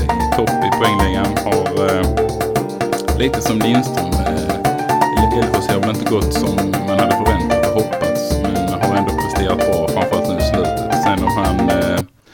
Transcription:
Already playing: nylon-string guitar D3
0.09 nylon-string guitar F3 A#3 D4, grand piano A#5, pandeiro, tamborim, shaker
0.20 grand piano A5, pandeiro, shaker, surdo
0.32 grand piano F#5, pandeiro, tamborim, shaker
0.47 nylon-string guitar C3 A#3 D#4 G4, grand piano G5, pandeiro, tamborim, shaker, surdo
0.61 grand piano A5, pandeiro, shaker
0.72 nylon-string guitar A#3 D#4 G4, grand piano A#5, pandeiro, tamborim, shaker
0.84 grand piano C6, pandeiro, tamborim, shaker
0.99 nylon-string guitar G2, grand piano A#5, pandeiro, tamborim, shaker, surdo
1.13 nylon-string guitar A#3 D#4 G4, pandeiro, shaker
1.24 pandeiro, tamborim, shaker
1.37 pandeiro, tamborim, shaker
1.51 nylon-string guitar D3 C4 F#4 A4, pandeiro, tamborim, shaker, surdo
1.66 pandeiro, tamborim, shaker
1.76 nylon-string guitar C4 F#4 A4, pandeiro
1.88 pandeiro, tamborim, shaker
2.03 nylon-string guitar A2, pandeiro, shaker, surdo
2.17 nylon-string guitar C4 F#4 A4, pandeiro, tamborim, shaker
2.29 pandeiro
2.41 pandeiro, tamborim, shaker
2.55 nylon-string guitar G3 D4 F4 A#4, pandeiro, tamborim, shaker, surdo
2.69 pandeiro, shaker
2.81 nylon-string guitar D4 F4 A#4, pandeiro, tamborim
2.93 pandeiro, tamborim, shaker
3.08 nylon-string guitar D3, pandeiro, tamborim, shaker, surdo
3.21 nylon-string guitar D4 F4 A#4, pandeiro, shaker
3.34 pandeiro, tamborim, shaker
3.46 pandeiro, tamborim, shaker
3.60 nylon-string guitar C3 A#3 D#4 G4, pandeiro, tamborim, shaker, surdo
3.74 pandeiro, tamborim, shaker
3.85 nylon-string guitar A#3 D#4 G4, pandeiro
3.97 pandeiro, tamborim, shaker
4.12 nylon-string guitar G2, pandeiro, shaker, surdo
4.26 nylon-string guitar A#3 D#4 G4, pandeiro, tamborim, shaker
4.37 pandeiro
4.49 pandeiro, tamborim, shaker
4.64 nylon-string guitar D3 A3 D4 F#4, grand piano F#5, pandeiro, tamborim, shaker, surdo
4.78 grand piano G5, pandeiro, shaker
4.89 nylon-string guitar A3 D4 F#4, grand piano A5, pandeiro, tamborim, shaker
5.01 grand piano A#5, pandeiro, tamborim, shaker
5.17 nylon-string guitar A2, grand piano A5, pandeiro, tamborim, shaker, surdo
5.31 nylon-string guitar A3 D4 F#4, pandeiro, shaker
5.42 pandeiro, tamborim
5.54 pandeiro, tamborim, shaker
5.69 nylon-string guitar G2 F3 A#3 D4, pandeiro, tamborim, shaker, surdo
5.83 pandeiro, tamborim, shaker
5.94 nylon-string guitar F3 A#3 D4, pandeiro, shaker
6.06 pandeiro, tamborim, shaker
6.21 nylon-string guitar D3, pandeiro, shaker, surdo
6.35 nylon-string guitar F3 A#3 D4, pandeiro, tamborim, shaker
6.46 pandeiro, shaker
6.58 pandeiro, tamborim, shaker
6.73 nylon-string guitar G2 F3 A#3 D4, pandeiro, tamborim, shaker, surdo
6.87 grand piano D5, pandeiro, shaker
6.99 nylon-string guitar F3 A#3 D4, grand piano F5, pandeiro, tamborim, shaker
7.11 grand piano A5, pandeiro, tamborim, shaker
7.25 nylon-string guitar D3, grand piano A#5, pandeiro, tamborim, shaker, surdo
7.39 nylon-string guitar F3 A#3 D4, pandeiro, shaker
7.50 grand piano D5, pandeiro, tamborim
7.63 pandeiro, tamborim, shaker
7.78 nylon-string guitar G2 F3 A#3 D4, pandeiro, shaker, surdo
7.91 grand piano C5, pandeiro, tamborim, shaker
8.02 nylon-string guitar F3 A#3 D4, grand piano D5, pandeiro, shaker
8.15 pandeiro, shaker
8.30 nylon-string guitar D3, pandeiro, shaker, surdo
8.44 nylon-string guitar F3 A#3 D4, pandeiro, tamborim, shaker
8.55 grand piano F5, pandeiro, shaker
8.68 pandeiro, shaker
8.81 nylon-string guitar C3 A#3 D#4 G4, grand piano G5, pandeiro, tamborim, shaker, surdo
8.95 grand piano A5, pandeiro, tamborim, shaker
9.08 nylon-string guitar A#3 D#4 G4, pandeiro, shaker, surdo
9.18 grand piano A#5, pandeiro, shaker
9.33 nylon-string guitar G2, grand piano G5, pandeiro, tamborim, shaker, surdo
9.49 nylon-string guitar A#3 D#4 G4, pandeiro, tamborim, shaker
9.59 grand piano D5, pandeiro, tamborim, shaker
9.73 pandeiro, shaker
9.87 nylon-string guitar D3 A3 C4 G4, pandeiro, shaker, surdo
10.01 grand piano C5, pandeiro, tamborim, shaker
10.11 nylon-string guitar A3 C4 G4, grand piano D5, pandeiro, shaker
10.24 pandeiro, shaker
10.38 nylon-string guitar A2, grand piano D#5, pandeiro, shaker, surdo
10.54 nylon-string guitar A3 C4 G4, pandeiro, tamborim, shaker
10.63 grand piano F5, pandeiro
10.77 pandeiro, shaker
10.90 nylon-string guitar D#3 A#3 D4 G4, grand piano G5, pandeiro, tamborim, shaker, surdo
11.03 grand piano A5, pandeiro, tamborim, shaker
11.17 nylon-string guitar A#3 D4 G4, pandeiro, shaker, surdo
11.27 grand piano A#5, pandeiro, shaker
11.43 nylon-string guitar A#2, grand piano G5, pandeiro, tamborim, shaker, surdo
11.59 nylon-string guitar A#3 D4 G4, pandeiro, tamborim, shaker
11.68 grand piano D5, pandeiro, tamborim, shaker
11.82 pandeiro, shaker
11.97 nylon-string guitar A#2 A#3 C4, pandeiro, shaker, surdo

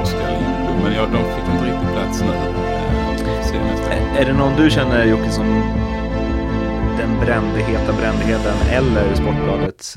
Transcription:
0.04 detuned saw bass F1, cello section F2, viola section A3 A4, analog synth pad A3 C4 F4 C5, violin section C5 F5
0.40 cello section F2, viola section A3 A4, violin section C5 F5
0.76 cello section F2, viola section A3 A4, violin section C5 F5
1.11 cello section F2, viola section A3 A4, violin section C5 F5
1.46 cello section F2, viola section A3 A4, violin section C5 F5
1.83 cello section F2, viola section A3 A4, violin section C5 F5
2.18 cello section F2, viola section A3 A4, violin section C5 F5
2.54 cello section F2, viola section A3 A4, violin section C5 F5
2.89 detuned saw bass A1, cello section A2, analog synth pad A3 C4 E4 C5, viola section A3 A4, violin section C5 E5, taiko
3.26 cello section A2, viola section A3 A4, violin section C5 E5
3.44 taiko
3.61 cello section A2, viola section A3 A4, violin section C5 E5
3.96 cello section A2, viola section A3 A4, violin section C5 E5, taiko
4.32 cello section A2, viola section A3 A4, violin section C5 E5, taiko
4.68 cello section A2, viola section A3 A4, violin section C5 E5
4.87 taiko
5.03 cello section A2, viola section A3 A4, violin section C5 E5
5.39 cello section A2, viola section A3 A4, violin section C5 E5
5.75 detuned saw bass A1, cello section A2, viola section A3 A4, analog synth pad A3 C4 E4 C5, violin section C5 E5, taiko, cymbal swell
6.10 cello section A2, viola section A3 A4, violin section C5 E5
6.29 taiko
6.47 cello section A2, viola section A3 A4, violin section C5 E5
6.81 cello section A2, viola section A3 A4, violin section C5 E5, taiko
7.17 cello section A2, viola section A3 A4, violin section C5 E5, taiko
7.54 cello section A2, viola section A3 A4, violin section C5 E5
7.72 taiko
7.89 cello section A2, viola section A3 A4, violin section C5 E5
8.25 cello section A2, viola section A3 A4, violin section C5 E5
8.59 detuned saw bass D1, double bass section D2, analog synth bass D2, cello section D3, trombone section F3 D4, analog synth pad A3 D4 F4 A4, viola section D4, violin section A4, taiko, sub drop
8.64 violin section F4
8.78 analog synth bass D3
8.97 analog synth bass D2
9.15 analog synth bass D2, taiko
9.33 analog synth bass D3
9.51 analog synth bass D3

